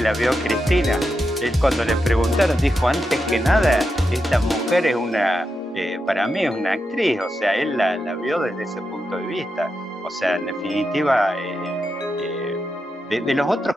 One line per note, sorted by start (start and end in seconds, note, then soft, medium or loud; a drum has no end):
0.00 1.09 D#2 medium
0.00 2.04 D#3 medium
0.00 2.02 A#3 medium
0.00 2.04 F4 loud
0.15 snare soft
0.15 closed hi-hat medium
0.15 ride medium
0.23 snare soft
0.32 snare loud
0.32 closed hi-hat medium
0.32 shaker soft
0.41 snare soft
0.48 0.57 C#4 loud
0.48 0.57 D#4 medium
0.48 0.57 F4 loud
0.48 0.58 G#4 medium
0.48 0.58 C5 loud
0.48 0.65 D#5 medium
0.48 closed hi-hat medium
0.48 ride medium
0.48 shaker soft
0.65 0.90 C#4 medium
0.65 0.91 D#4 medium
0.65 0.91 F4 medium
0.65 0.92 G#4 medium
0.65 0.92 C5 loud
0.65 0.74 C#5 medium
0.65 kick loud
0.65 closed hi-hat medium
0.65 shaker medium
0.76 snare soft
0.84 1.00 G#4 medium
0.84 kick medium
0.84 closed hi-hat medium
0.84 ride medium
0.84 shaker soft
0.92 1.00 C#4 medium
0.92 1.00 D#4 medium
0.92 1.01 F4 medium
0.92 1.01 G#4 medium
0.92 1.02 C#5 loud
0.92 closed hi-hat soft
0.92 shaker medium
1.02 1.37 G#4 loud
1.02 snare loud
1.02 closed hi-hat medium
1.02 shaker medium
1.11 closed hi-hat soft
1.11 shaker soft
1.19 1.88 D#2 loud
1.19 closed hi-hat medium
1.19 open hi-hat medium
1.19 ride medium
1.28 closed hi-hat soft
1.37 closed hi-hat loud
1.37 closed hi-hat medium
1.37 shaker medium
1.46 snare soft
1.54 kick loud
1.54 closed hi-hat medium
1.54 ride medium
1.71 snare loud
1.71 closed hi-hat medium
1.71 shaker medium
1.81 snare soft
1.87 2.59 D#2 loud
1.87 1.96 C#4 loud
1.87 1.96 D#4 medium
1.87 1.97 F4 medium
1.87 1.97 G#4 medium
1.87 1.98 C5 loud
1.87 closed hi-hat medium
1.87 ride medium
1.87 shaker soft
2.05 2.30 A#3 medium
2.05 4.83 C#4 medium
2.05 2.30 D#4 medium
2.05 2.31 F4 medium
2.05 4.83 F4 medium
2.05 4.83 F#4 medium
2.05 2.31 F#4 medium
2.05 2.32 C#5 loud
2.05 kick loud
2.05 closed hi-hat loud
2.05 closed hi-hat medium
2.05 shaker medium
2.24 closed hi-hat medium
2.24 ride medium
2.24 shaker soft
2.31 2.40 A#3 medium
2.31 2.40 D#4 medium
2.31 2.40 F4 medium
2.31 2.41 F#4 medium
2.31 2.41 D#5 loud
2.31 snare medium
2.31 closed hi-hat soft
2.31 shaker medium
2.41 snare loud
2.41 closed hi-hat loud
2.41 closed hi-hat medium
2.41 shaker medium
2.50 closed hi-hat soft
2.50 shaker soft
2.59 2.74 F2 loud
2.59 kick loud
2.59 closed hi-hat medium
2.59 ride medium
2.68 closed hi-hat soft
2.76 3.62 D#2 medium
2.76 snare soft
2.76 closed hi-hat medium
2.76 closed hi-hat loud
2.76 shaker medium
2.94 snare loud
2.94 closed hi-hat medium
2.94 ride medium
3.03 snare soft
3.11 snare loud
3.11 closed hi-hat medium
3.11 shaker medium
3.20 snare soft
3.27 3.36 A#3 loud
3.27 3.36 D#4 medium
3.27 3.36 F4 medium
3.27 3.37 F#4 medium
3.27 3.37 C#5 loud
3.27 closed hi-hat medium
3.27 ride medium
3.27 shaker soft
3.44 3.69 A#3 loud
3.44 3.70 D#4 medium
3.44 3.70 F4 medium
3.44 3.71 F#4 medium
3.44 3.71 C#5 loud
3.44 kick loud
3.44 closed hi-hat loud
3.44 closed hi-hat medium
3.44 shaker medium
3.55 snare soft
3.63 kick medium
3.63 closed hi-hat medium
3.63 ride medium
3.63 shaker soft
3.71 3.79 A#3 medium
3.71 3.79 D#4 medium
3.71 3.80 F4 medium
3.71 3.80 F#4 medium
3.71 3.81 D#5 loud
3.71 closed hi-hat soft
3.71 shaker medium
3.81 snare loud
3.81 closed hi-hat loud
3.81 closed hi-hat medium
3.81 shaker medium
3.90 closed hi-hat soft
3.90 shaker soft
3.98 4.16 F2 loud
3.98 snare loud
3.98 snare soft
3.98 closed hi-hat medium
3.98 open hi-hat medium
3.98 ride medium
4.07 closed hi-hat soft
4.16 4.33 D#2 loud
4.16 closed hi-hat loud
4.16 closed hi-hat medium
4.16 shaker medium
4.25 snare loud
4.25 snare soft
4.25 closed hi-hat medium
4.33 4.49 F2 medium
4.33 kick loud
4.33 snare soft
4.33 closed hi-hat medium
4.33 ride medium
4.33 shaker soft
4.41 4.65 A#3 medium
4.41 4.66 D#4 medium
4.41 4.66 F4 medium
4.41 4.66 F#4 medium
4.41 4.67 C#5 medium
4.41 closed hi-hat medium
4.50 snare loud
4.50 closed hi-hat medium
4.50 shaker medium
4.59 snare soft
4.59 closed hi-hat soft
4.66 4.81 A#3 medium
4.66 4.83 D#4 medium
4.66 4.83 F4 medium
4.66 4.84 F#4 medium
4.66 4.84 D#5 medium
4.66 closed hi-hat medium
4.66 ride medium
4.66 shaker soft
4.82 7.60 A#3 medium
4.82 10.22 A#3 medium
4.82 7.62 C#4 medium
4.82 7.63 F4 medium
4.82 10.22 G#4 medium
4.82 13.19 C6 medium
4.87 7.63 G#4 medium
4.87 7.64 C#5 medium
5.12 5.33 D#5 medium
6.07 6.23 D#5 medium
6.25 6.32 C#5 medium
6.34 6.50 C#5 medium
6.51 7.00 A#4 medium
7.21 7.68 C#5 medium
7.61 10.24 F#3 medium
7.61 10.22 A#3 medium
7.61 10.23 D#4 medium
7.61 10.24 F#4 medium
7.66 10.25 G#4 medium
7.66 10.26 C5 medium
10.23 13.20 F3 medium
10.23 13.02 C#4 medium
10.23 13.20 C#4 medium
10.23 13.02 D#4 medium
10.23 13.03 F4 medium
10.23 13.20 D#5 medium
10.28 13.04 G#4 medium
10.28 13.05 C5 medium
10.70 10.91 D#5 medium
11.66 11.81 D#5 medium
11.83 11.90 C#5 medium
12.01 12.16 G#4 medium
12.18 12.53 G#4 medium
13.19 13.73 F#3 medium
13.19 13.73 A#3 medium
13.19 13.73 D#4 medium
13.19 13.73 F4 medium
13.19 13.73 C#5 medium
13.19 13.73 F5 medium
13.24 13.73 F#4 medium
13.24 13.73 C#5 medium